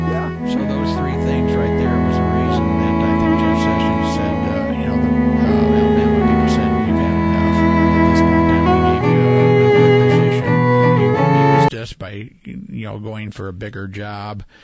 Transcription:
cello
Already playing: E2 G#4
0.00 F#4
0.39 E2 G#3 B3
0.58 D#4
0.77 E4
0.96 F#4
1.12 G#3 B3 G#4
1.85 F#4
2.55 A3 C#4 E4
4.17 D#4
4.35 B3
4.52 C#4
4.69 D#2 A3 B3
5.48 G#4
6.18 A3 B3 F#4
6.89 E2 G#3 B3 E4
8.66 F#4
9.01 B2 E3 D4 G#4
9.36 E3 D4
9.72 B2 E3 D4
10.08 E3 D4
10.44 B2 E3 D4 B4
10.80 E3 D4
10.98 G#4
11.15 C#3 E3 C#4 A4
11.53 E3 C#4

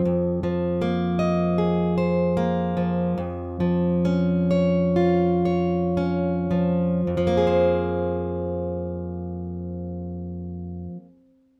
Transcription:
steel-string acoustic guitar
Already playing: F3
0.05 F2
0.43 F3
0.82 A#3
1.19 D#5
1.58 G#4
1.98 C5
2.37 A#3
2.77 F3
3.18 F2
3.60 F3
4.05 C#4
4.51 C#5
4.96 F4
5.45 C#5
5.97 C#4
6.51 F3
7.07 F2
7.17 F3
7.27 A#3
7.37 G#4
7.47 C5

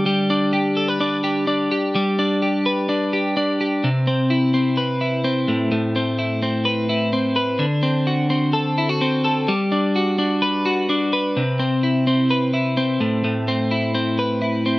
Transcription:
clean electric guitar
Already playing: D3 D4
0.06 G3
0.30 D4
0.53 G4
0.77 A4
0.88 B4
1.01 D4
1.24 G4
1.47 D4
1.72 G4
1.95 G3
2.19 D4
2.42 G4
2.66 B4
2.89 D4
3.13 G4
3.37 D4
3.61 G4
3.84 C3
4.07 C4
4.30 E4
4.54 C4
4.77 B4
5.01 E4
5.24 C4
5.48 A2
5.72 A2
5.96 C4
6.19 E4
6.43 C4
6.65 B4
6.89 E4
7.13 C4
7.36 B4
7.59 D3
7.83 C4
8.07 F#4
8.30 C4
8.53 A4
8.78 E4
8.89 F#4
9.01 C4
9.24 A4
9.48 G3
9.72 D4
9.96 F#4
10.19 D4
10.42 B4
10.65 F#4
10.89 D4
11.13 B4
11.37 C3
11.59 C4
11.83 E4
12.07 C4
12.31 B4
12.54 E4
12.77 C4
13.01 A2
13.24 A2
13.48 C4
13.71 E4
13.95 C4
14.19 B4
14.42 E4
14.66 C4

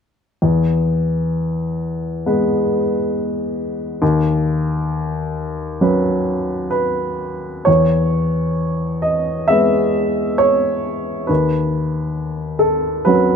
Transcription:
upright piano
0.42 E2
2.26 G#3 B3 B4
4.02 D#2
5.81 F#3 C#4 B4
6.71 B4
7.65 E2 C#5
9.02 D#5
9.48 G#3 B3 B4 E5
10.38 C#5
11.27 D#2 B4
12.59 A4
13.05 F#3 C#4 F#4 B4

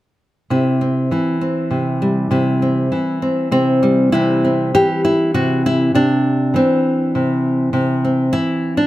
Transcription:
nylon-string guitar
0.50 C3 E4
0.81 C4
1.11 E3 E4
1.41 C4
1.71 C3
2.02 G3
2.31 C3 E4
2.62 C4
2.92 E3 E4
3.22 C4
3.51 C3 C4
3.83 G3
4.12 C3 E3 G3 C4 E4
4.45 C4
4.75 E3 G4
5.05 E4
5.34 C3 F#4
5.66 E4
5.95 C3 D4
6.54 E3 C4
7.15 C3
7.73 C3
8.05 C4
8.33 E3 E4
8.77 D4

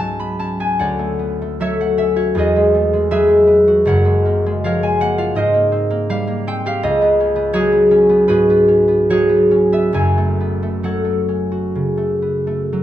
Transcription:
harp
Already playing: C#2 G#2 B3 F#4 G#4 B4 C#5 G#5
0.00 F#3 A5
0.19 B3 B5
0.39 C#4 A5
0.60 B3 G#5
0.79 D2 C#5 D5 F#5
0.99 A3
1.19 B3
1.42 A3
1.60 F#3 A4 C#5 E5
1.80 A3 F#5
1.97 C#4 E5
2.16 F#4 C#5
2.35 E2 G#4 B4
2.39 D#5
2.56 G#3
2.74 A3
2.93 G#3
3.11 F#3 G#4 B4 E5
3.28 G#3
3.47 B3
3.68 F#4
3.85 F#1 F#2 A#4 C#5 F#5
4.05 G#3
4.25 A#3
4.46 G#3
4.64 F3 A#4 C#5 F5
4.83 G#3 G#5
5.00 A#3 F#5
5.18 F4 F5
5.35 G#2 A#4 C5 D#5
5.54 A#3
5.72 C4
5.90 A#3
6.10 G3 F5
6.27 A#3
6.47 C4 G5
6.66 G4 F5
6.83 C#2 D#5
7.02 B3
7.20 C#4
7.36 B3
7.53 F#3 F#4 G#4 C#5
7.72 B3
7.91 C#4
8.09 B3
8.28 G#2 F#4 G#4 B4
8.50 B3
8.68 C#4
8.88 B3
9.10 F#3 F#4 G#4 C#5
9.29 B3
9.51 C#4
9.72 B3 E5
9.93 F#1 F#2 C#5 G#5
10.17 A3
10.41 B3
10.63 A3
10.83 F#3 A4 C#5 F#5
11.04 A3
11.29 C#4
11.52 F#4
11.75 C#3
11.97 A3
12.22 B3
12.47 A3
12.73 F#3

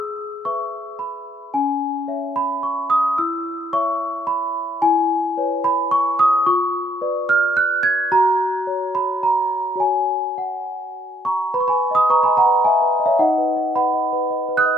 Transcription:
celesta
Already playing: G#4 E6
0.45 B4 E5 C#6
0.99 B5
1.54 C#4 G#5
2.08 C#5 E5
2.36 B5
2.63 C#6
2.90 D#6
3.18 E4 E6
3.73 C#5 E5 C#6
4.27 B5
4.82 E4 G#5
5.37 B4 C#5
5.64 B5
5.91 C#6
6.19 D#6
6.46 F4 C#6
7.01 B4 D5
7.29 F6
7.57 F#6
7.83 G#6
8.12 F#4 A#5
8.67 C#5
8.95 B5
9.23 A#5
9.76 F#4 C#5
9.80 G#5
10.38 F#5
11.25 A#5 C#6
11.54 B4 B5
11.60 C#6
11.68 G#5 B5
11.73 B4
11.91 D#5 D#6
11.97 B5
12.10 B4 A#5 C#6
12.23 G#5 B5
12.28 D#5
12.37 F#5 A#5
12.46 B4
12.64 D#5 E5 G#5
12.82 B4
13.00 D#5
13.06 C#5 E5
13.19 D#4 D#5 F#5
13.38 B4
13.57 D#5
13.76 B4 F#5 B5
13.94 D#5
14.13 B4
14.30 D#5
14.49 B4
14.57 D#6 F#6
14.66 D#5

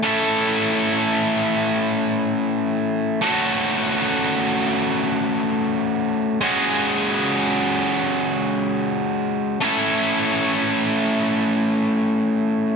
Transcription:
distorted electric guitar
0.03 A3 C#4 E4 A4
3.22 A3 C#4 F#4 A4
6.41 G#3 C#4 F#4 G#4
9.60 A3 C#4 E4 A4

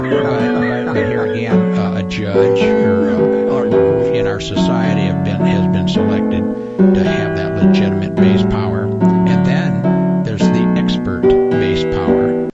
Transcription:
nylon-string guitar
Already playing: C3
0.11 D4 A4 C#5
0.40 B3
0.95 D4 A4 C#5
1.50 F#3 D4 A4 C#5
2.34 C#4 G4 B4
2.60 A3
3.17 C#4 G4 B4
3.71 E3 C#4 G4 B4
4.55 F#3 C#4 E4
4.83 D3
5.39 F#3 C#4 E4
5.94 B2 A3 C4 D#4
6.78 G3 D4 F#4
7.05 E3
7.61 G3 D4 F#4
8.17 A2 G3 C#4 F#4
9.00 F#3 C#4 E4
9.28 D3
9.83 F#3 C#4 E4
10.39 B2 F#3 A3 D#4
11.22 B3 D4 G4
11.51 E3
12.07 B3 D4 G4

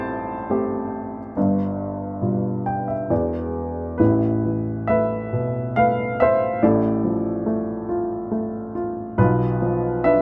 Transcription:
upright piano
Already playing: A1 A2 A3 C4 G4 C5 G5 A5
0.50 A3 C4 G4
1.37 G1 G2
2.21 B2 G3 F4
2.66 G5
2.88 E5
3.10 E1 E2 D5
3.98 A1 A2 E4 B4
4.45 E3
4.87 A3 B4 E5
5.33 B2
5.76 A3 B4 F5
6.20 C5 E5
6.63 A1 A2 A4 D5
7.04 F3
7.46 A3
7.89 F4
8.31 A3
8.75 F4
9.18 B1 B2 F4 B4
9.62 F3
10.04 D4 B4 E5

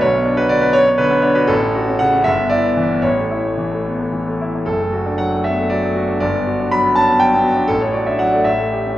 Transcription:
grand piano
0.01 B1 C#5
0.14 B3
0.25 D4
0.37 F#4 B4
0.49 D3 D5
0.61 B3 B4
0.73 C#4 C#5
0.87 B3
0.98 D3 B4
1.10 B3
1.22 D4 C#5
1.35 F#4 B4
1.47 A1 A4
1.62 C#4
1.75 F#4
1.88 C#4
1.99 C#3 F#5
2.13 C#4
2.24 G1 E5
2.37 B3
2.50 E4 D5
2.63 B3
2.77 E3
2.90 B3
3.02 A1 C#5
3.18 A3
3.31 E4
3.44 A3
3.57 E3
3.72 A3
3.85 B3
3.99 A3
4.12 E3
4.27 A3
4.41 E4
4.55 A3
4.66 F#1 A4
4.80 A3
4.93 F#4
5.06 D4
5.18 F#3 F#5
5.32 A3
5.44 B3 E5
5.57 A3
5.70 F#3 D5
5.83 A3
5.96 F#4
6.08 D4
6.20 G1 D5
6.35 B3
6.47 F#4
6.59 D4
6.71 F#3 B5
6.84 B3
6.95 C#4 A5
7.08 B3
7.20 F#3 G5
7.33 B3
7.44 F#4
7.56 D4
7.68 A1 A4
7.81 A3 C#5
7.93 F#4 D5
8.06 D4 E5
8.19 F#3 F#5
8.33 A3 D5
8.45 A1 E5
8.59 A3
8.72 G4
8.86 C#4

